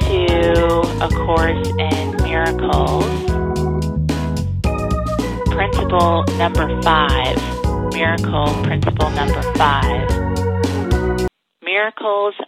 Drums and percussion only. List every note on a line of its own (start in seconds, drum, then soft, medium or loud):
0.01 kick medium
0.01 snare soft
0.01 closed hi-hat medium
0.28 kick loud
0.28 closed hi-hat medium
0.43 closed hi-hat soft
0.55 kick medium
0.55 closed hi-hat medium
0.70 closed hi-hat medium
0.83 snare loud
0.83 closed hi-hat medium
0.97 snare soft
1.10 kick medium
1.10 closed hi-hat medium
1.37 kick medium
1.37 closed hi-hat medium
1.64 closed hi-hat medium
1.91 snare loud
1.91 closed hi-hat medium
2.19 kick medium
2.19 snare soft
2.19 closed hi-hat medium
2.46 closed hi-hat medium
2.73 kick medium
2.73 closed hi-hat medium
2.87 snare soft
2.87 closed hi-hat medium
3.00 snare medium
3.00 closed hi-hat medium
3.14 snare soft
3.28 kick medium
3.28 closed hi-hat medium
3.56 closed hi-hat medium
3.82 closed hi-hat medium
4.09 snare loud
4.09 closed hi-hat medium
4.37 closed hi-hat medium
4.64 kick loud
4.64 closed hi-hat medium
4.78 closed hi-hat soft
4.91 kick medium
4.91 closed hi-hat medium
5.05 snare soft
5.19 snare loud
5.19 closed hi-hat medium
5.46 kick medium
5.46 closed hi-hat medium
5.73 kick medium
5.73 closed hi-hat medium
6.00 closed hi-hat medium
6.27 snare loud
6.27 closed hi-hat medium
6.55 kick medium
6.55 closed hi-hat medium
6.82 closed hi-hat medium
7.09 kick medium
7.09 closed hi-hat medium
7.24 snare soft
7.37 snare medium
7.37 closed hi-hat medium
7.50 snare soft
7.64 kick medium
7.64 closed hi-hat medium
7.92 closed hi-hat medium
8.18 closed hi-hat medium
8.46 snare medium
8.64 mid tom medium
8.82 floor tom medium
9.01 kick loud
9.01 crash medium
9.15 closed hi-hat soft
9.28 kick medium
9.28 closed hi-hat medium
9.42 closed hi-hat medium
9.55 snare loud
9.55 closed hi-hat medium
9.82 kick medium
9.82 closed hi-hat medium
10.09 kick medium
10.09 closed hi-hat medium
10.36 closed hi-hat medium
10.64 snare loud
10.64 closed hi-hat medium
10.91 kick medium
10.91 snare soft
10.91 closed hi-hat medium
11.18 closed hi-hat medium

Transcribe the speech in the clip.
to A Course in Miracles, principle number five, miracle principle number five. Miracles